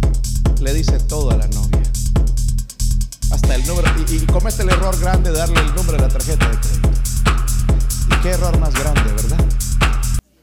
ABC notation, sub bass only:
X:1
M:4/4
L:1/16
Q:1/4=141
K:C
V:1 name="Sub bass" clef=bass
z2 E,,, E,,, z2 E,,, E,,, z2 E,,, E,,, z2 E,,, E,,, | z2 E,,, E,,, z2 E,,, E,,, z2 E,,, E,,, z2 E,,, E,,, | z2 E,,, E,,, z2 E,,, E,,, z2 E,,, E,,, z2 E,,, E,,, | z2 E,,, E,,, z2 E,,, E,,, z2 E,,, E,,, z2 E,,, E,,, |
z2 E,,, E,,, z2 E,,, E,,, z2 E,,, E,,, z2 E,,, E,,, | z2 E,,, E,,, z2 E,,, E,,, z2 E,,, E,,, z2 E,,, E,,, |]